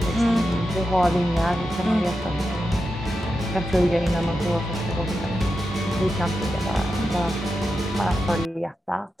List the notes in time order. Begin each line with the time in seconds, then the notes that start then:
0.01 B1 B2 F#3 B3 A4 D5 C#6, kick, snare, floor tom, crash
0.09 B2 F#3 C#6
0.17 B2 F#3 C#6
0.24 B2 F#3 C#6
0.32 B1 B2 F#3 F#4 D5 C#6, snare
0.40 B2 F#3 C#6
0.47 B2 F#3 C#6
0.52 B2 F#3, floor tom, mid tom
0.56 C#6
0.64 B2 F#3 C#6
0.68 B1 B2 F#3 D4 E5 B5, snare
0.78 B2 F#3 B5
0.85 B2 F#3 B5
0.94 B2 F#3 B5
1.00 B1 B2 F#3 B5, snare, floor tom
1.07 B2 F#3 B5
1.16 B2 F#3 B5
1.23 B2 F#3 B5
1.32 B2 F#3 F#5 B5
1.37 B1 B2 D4 C#6, kick, snare
1.41 F#3
1.47 B2 F#3 C#6
1.53 B2 F#3 C#6, floor tom
1.61 B2 F#3 C#6
1.68 E2 A3 C#6, snare
1.72 B2 F#3
1.76 B2 F#3 C#6
1.85 B2 F#3 C#6
1.92 B2 F#3 C#6
1.99 B2 F#3 D5 C#6
2.04 B1 F#3 B5, snare
2.09 B2 F#3 B5
2.17 B2 F#3 B5
2.22 B2, floor tom
2.26 F#3 B5
2.34 B2 F#3 B5
2.38 B1 B2 F#3 D4, snare
2.44 B5
2.48 B2 F#3 B5
2.55 B2 F#3 B5, mid tom
2.64 B2 F#3 B5
2.70 A1 A2 E3 A3 G4 C#5 E5 A5, kick, snare, floor tom
2.79 A2 E3 A5
2.86 A2 E3 A5
2.94 A2 E3 A5
3.02 E2 A2 E3 G4 E5 A5, kick, snare
3.09 A2 E3 A5
3.18 A2 E3 A5
3.23 A2 E3, floor tom, mid tom
3.27 A5
3.33 A2 E3 A5
3.39 A1 A2 E3 C#4 G5, snare
3.47 A2 E3 G5
3.54 A2 E3 G5
3.62 A2 E3 G5
3.70 A1 A2 E3 C#5 G5, kick, snare, floor tom
3.77 A2 E3 G5
3.86 A2 E3 G5
3.93 A2 E3 G5
4.01 A2 E3 B4 G5
4.06 A1 C#4 B5, kick, snare
4.11 A2 E3 B5
4.18 A2 E3 B5
4.23 A2 E3, floor tom
4.29 A2 B5
4.34 E3 B5
4.39 A2 E3 G3 A4, snare, mid tom
4.44 B5
4.49 A2 E3
4.53 B5
4.57 A2 E3 B5
4.65 A2 E3 B5
4.71 F#1 A2 E3 A5, snare, mid tom
4.79 A2 E3 A5
4.88 A2 E3 A5, floor tom
4.95 A2 E3 A5
5.03 A2 E3 A5
5.07 A2 E3 C#4 B4, snare
5.12 A5
5.18 A2 E3 A5
5.24 A2 E3 A5, mid tom
5.34 A2 E3 A5
5.41 G1 G3 B3 F#4 B4 C#6, kick, snare, floor tom
5.49 G3 B3 C#6
5.56 G3 B3 C#6, snare
5.64 G3 B3 C#6
5.71 G1 G3 B3 F#4 D5 C#6, snare
5.79 G3 B3 C#6
5.87 G3 B3 C#6
5.91 G3 C#6, snare, floor tom, mid tom
5.96 B3
6.02 G3 B3 C#6
6.08 G1 G3 B3 D4 E5 B5, snare
6.17 G3 B3 B5
6.24 G3 B3 B5, snare
6.32 G3 B3 B5
6.40 G1 G3 B3 B5, snare, floor tom
6.47 G3 B3 B5
6.55 G3 B3 B5, snare
6.64 G3 B3 B5
6.70 G3 B3 B5
6.75 G1 G3 D4 F#5 D6, kick, snare
6.80 B3 D6
6.87 G3 B3 D6
6.93 G3 B3, snare, floor tom
6.98 D6
7.02 G3 B3
7.06 B1 B3 D6, snare
7.11 G3 B3 D6
7.18 G3 B3
7.22 G3 D6
7.27 B3 D6, snare
7.33 G3 B3
7.37 G3 D6
7.41 G1 G3 B3 D5 B5, snare
7.48 G3 B3 B5
7.56 G3 B3 B5
7.62 G3 B3, snare, floor tom
7.66 B5
7.71 G3 B3 B5
7.77 G1 G3 B3 D4 B5, snare
7.86 G3 B3 B5
7.94 G3 B3 B5, snare, mid tom
8.02 G3 B3 B5
8.10 G1 G2 G3 B3 D4 E4 E5 C#6, kick, snare, floor tom
8.18 G3 B3 C#6
8.27 G3 B3 C#6, snare
8.33 G3 B3 C#6
8.41 G3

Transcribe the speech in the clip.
Liksom. Mm. Vi har vingar, hur kan man Mm. veta att man kan flyga innan man provar första gången? Vi kan flyga, bara, Mm. bara, bara följ hjärtat.